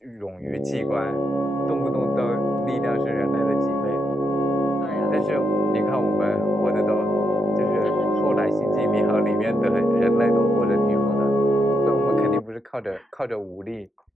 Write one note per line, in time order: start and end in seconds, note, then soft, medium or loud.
0.40 1.42 C#2 soft
0.78 1.91 F3 soft
0.78 1.91 G#3 soft
0.78 1.91 C#4 soft
0.78 1.90 C#5 soft
1.55 2.55 C#2 soft
1.92 3.03 F3 soft
1.92 3.03 G#3 soft
1.92 3.03 C#4 soft
1.92 3.02 C#5 soft
2.68 3.66 C#2 soft
3.05 4.14 F3 soft
3.05 4.13 G#3 soft
3.05 4.13 C#4 soft
3.05 4.13 C#5 soft
3.80 4.75 C#2 soft
4.16 4.86 F3 soft
4.16 4.86 G#3 soft
4.16 4.86 C#4 soft
4.16 4.86 C#5 soft
4.87 5.83 G#1 soft
4.87 5.23 F#3 soft
4.87 5.22 G#3 soft
4.87 5.23 D#4 soft
4.87 5.22 C5 soft
5.24 6.30 F#3 soft
5.24 6.30 G#3 soft
5.24 6.30 D#4 soft
5.24 6.30 C5 soft
5.96 6.92 G#1 soft
6.31 7.41 F#3 soft
6.31 7.25 G#3 soft
6.31 7.26 D#4 soft
6.31 7.40 C5 soft
7.05 8.07 G#1 soft
7.42 8.44 F#3 soft
7.42 8.59 G#3 soft
7.42 8.59 D#4 soft
7.42 8.44 C5 soft
8.21 9.31 G#1 soft
8.61 9.43 F#3 soft
8.61 9.44 G#3 soft
8.61 9.43 D#4 soft
8.61 9.43 C5 soft
9.44 12.40 C#2 soft
9.44 12.40 F3 soft
9.44 10.61 A#3 medium
9.44 12.40 G#4 soft
9.44 12.40 C#5 soft
10.59 11.76 G#3 soft
11.74 12.14 F4 medium
12.12 12.40 D#4 soft